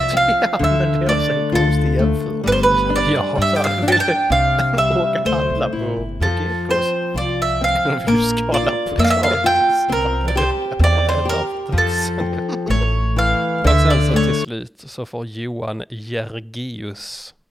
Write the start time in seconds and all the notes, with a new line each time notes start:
Already playing: C2 F3 F4 E5
0.13 C4 F5
0.59 D2 D3
0.64 E5
1.06 A3 D5
1.52 D2 F4 A4
1.99 A3
2.44 G1 G3 B4
2.52 C5
2.63 B4
2.89 D4
2.96 D5
3.35 G2 G3
3.42 E5
3.56 G5
3.64 F5
3.82 D4
3.88 G5
3.92 A5
4.00 G5
4.30 C2 C3 F5
4.77 G3 E5
5.25 D2 A3 C5
5.50 C2
5.73 A1 E4
5.96 G1
6.20 F2 F3 A4
6.70 C4 C5
7.14 C2 F4 D5
7.42 E5
7.61 C4 F5
8.07 A#1 A#3 A#4
8.52 F4 D5
8.98 F2 A#3 E5
9.04 F5
9.10 E5
9.23 F5
9.44 F4 G5
9.89 C2 C4 A#4
10.28 D5
10.36 G4 C5
10.79 E2 C4
10.84 D5
11.09 C5
11.25 G4
11.29 A#4
11.72 F2 F3
11.78 A4
12.20 C4
12.68 A1 A3 C#5
13.16 E3 F5
13.64 D2 D3 E5
13.90 D5
14.14 A3 C#5